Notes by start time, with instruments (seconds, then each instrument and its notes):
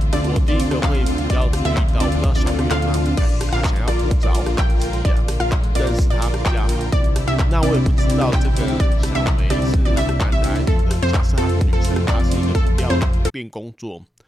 Already playing: analog synth bass D2, string section D3 C4 F4
0.01 closed hi-hat
0.13 analog synth bass D2, supersaw synth C4 D4 F4 A4 D5, synth pluck D5, cross-stick, open hi-hat, ride
0.24 closed hi-hat
0.36 kick, closed hi-hat, ride
0.48 analog synth bass D2, supersaw synth C4 D4 F4 A4 D5, synth pluck D5, closed hi-hat
0.60 open hi-hat, ride
0.71 cross-stick, closed hi-hat
0.83 analog synth bass D2, supersaw synth C4 D4 F4 F5, synth pluck F5, kick, clap, closed hi-hat, ride
0.95 closed hi-hat
1.06 open hi-hat, ride
1.18 closed hi-hat
1.30 analog synth bass D2, supersaw synth C4 D4, synth pluck D5, kick, closed hi-hat, ride
1.42 closed hi-hat
1.53 cross-stick, open hi-hat, ride
1.65 analog synth bass D2, supersaw synth C4 D4 F4 A4 E5, synth pluck E5, closed hi-hat
1.77 kick, clap, closed hi-hat, ride
1.89 closed hi-hat
2.00 analog synth bass D2, supersaw synth C4 D4 F4 A4 D5, synth pluck D5, open hi-hat, ride
2.12 closed hi-hat
2.24 kick, closed hi-hat, ride
2.35 analog synth bass D2, supersaw synth C4 D4 F4 A4 D5, synth pluck D5, closed hi-hat
2.47 clap, open hi-hat, ride
2.59 cross-stick, closed hi-hat
2.71 analog synth bass D2, supersaw synth C4 D4 F4 A4 F5, synth pluck F5, clap, closed hi-hat, ride
2.82 closed hi-hat
2.94 open hi-hat, ride
3.06 closed hi-hat
3.17 analog synth bass A#1, string section A#3, supersaw synth F4 A#4 D5, synth pluck D5, kick, closed hi-hat, crash, ride
3.29 closed hi-hat
3.41 cross-stick, open hi-hat, ride
3.52 analog synth bass A#1, supersaw synth F4 A#4 F5, synth pluck F5, closed hi-hat
3.64 kick, clap, closed hi-hat, ride
3.76 closed hi-hat
3.88 analog synth bass A#1, supersaw synth F4 A#4 D5, synth pluck D5, cross-stick, open hi-hat, ride
3.99 closed hi-hat
4.11 kick, closed hi-hat, ride
4.23 analog synth bass A#1, supersaw synth F4 A#4 D5, synth pluck D5, closed hi-hat
4.35 open hi-hat, ride
4.46 cross-stick, closed hi-hat
4.58 analog synth bass A#1, supersaw synth F4 A#4 G5, synth pluck G5, kick, clap, closed hi-hat, ride
4.70 closed hi-hat
4.82 open hi-hat, ride
4.93 closed hi-hat
5.05 analog synth bass A#1, supersaw synth F4 A#4 D5, synth pluck D5, kick, closed hi-hat, ride
5.17 closed hi-hat
5.28 cross-stick, open hi-hat, ride
5.40 analog synth bass A#1, supersaw synth F4 A#4 F5, synth pluck F5, closed hi-hat
5.52 kick, clap, closed hi-hat, ride
5.64 closed hi-hat
5.75 analog synth bass A#1, supersaw synth F4 A#4 D5, synth pluck D5, open hi-hat, ride
5.87 closed hi-hat
5.99 kick, closed hi-hat, ride
6.10 analog synth bass A#1, supersaw synth F4 A#4 D5, synth pluck D5, closed hi-hat
6.22 open hi-hat, ride
6.34 cross-stick, closed hi-hat
6.45 analog synth bass A#1, supersaw synth F4 A#4 G5, synth pluck G5, kick, clap, closed hi-hat, ride
6.57 closed hi-hat
6.69 open hi-hat, ride
6.81 closed hi-hat
6.92 analog synth bass C2, string section D3 C4 E4, supersaw synth C4 D4 E4 G4 D5, synth pluck D5, kick, closed hi-hat, ride
7.04 closed hi-hat
7.16 cross-stick, open hi-hat, ride
7.27 analog synth bass C2, supersaw synth C4 D4 E4 G4 E5, synth pluck E5, closed hi-hat
7.39 kick, clap, closed hi-hat, ride
7.51 closed hi-hat
7.63 analog synth bass C2, supersaw synth C4 D4 E4 G4 D5, synth pluck D5, open hi-hat, ride
7.75 closed hi-hat
7.86 kick, closed hi-hat, ride
7.98 analog synth bass C2, supersaw synth C4 D4 E4 G4 D5, synth pluck D5, closed hi-hat
8.10 open hi-hat, ride
8.21 cross-stick, closed hi-hat
8.33 analog synth bass C2, supersaw synth C4 E4 G4, synth pluck G5, kick, clap, closed hi-hat, ride
8.45 closed hi-hat
8.57 open hi-hat, ride
8.68 closed hi-hat
8.80 analog synth bass C2, supersaw synth D4 D5, synth pluck D5, kick, closed hi-hat, ride
8.92 closed hi-hat
9.03 cross-stick, open hi-hat, ride
9.15 analog synth bass C2, supersaw synth C4 D4 E4 G4 E5, synth pluck E5, closed hi-hat
9.27 kick, clap, closed hi-hat, ride
9.39 closed hi-hat
9.50 analog synth bass C2, supersaw synth C4 D4 E4 G4 D5, synth pluck D5, cross-stick, open hi-hat, ride
9.62 closed hi-hat
9.74 kick, closed hi-hat, ride
9.85 analog synth bass C2, supersaw synth C4 D4 E4 G4 D5, synth pluck D5, closed hi-hat
9.97 analog synth bass C2, supersaw synth C4 D4 E4 G4 E5, synth pluck E5, clap, open hi-hat, ride
10.09 cross-stick, closed hi-hat
10.20 kick, clap, closed hi-hat, ride
10.32 analog synth bass C2, supersaw synth C4 D4 E4 G4 E5, synth pluck E5, closed hi-hat
10.44 open hi-hat, ride
10.56 closed hi-hat
10.67 analog synth bass F2, string section C3 A3 F4, supersaw synth C4 A4, synth pluck A4, kick, closed hi-hat, ride
10.79 closed hi-hat
10.91 cross-stick, open hi-hat, ride
11.02 analog synth bass F2, supersaw synth C4 F4 C5, synth pluck C5, closed hi-hat
11.14 kick, clap, closed hi-hat, ride
11.26 closed hi-hat
11.38 analog synth bass F2, supersaw synth C4 F4 A4, synth pluck A4, cross-stick, open hi-hat, ride
11.49 closed hi-hat
11.61 kick, closed hi-hat, ride
11.73 analog synth bass F2, supersaw synth C4 F4 A4, synth pluck A4, closed hi-hat
11.85 open hi-hat, ride
11.96 cross-stick, closed hi-hat
12.08 analog synth bass F2, supersaw synth C4 F4 D5, synth pluck D5, kick, clap, closed hi-hat, ride
12.20 closed hi-hat
12.32 open hi-hat, ride
12.43 closed hi-hat
12.55 analog synth bass F2, supersaw synth C4, synth pluck A4, kick, closed hi-hat, ride
12.67 closed hi-hat
12.78 cross-stick, open hi-hat, ride
12.90 analog synth bass F2, supersaw synth C4 F4 C5, synth pluck C5, closed hi-hat
13.02 kick, clap, closed hi-hat, ride
13.13 closed hi-hat
13.25 analog synth bass F2, supersaw synth C4 F4 A4, synth pluck A4, open hi-hat, ride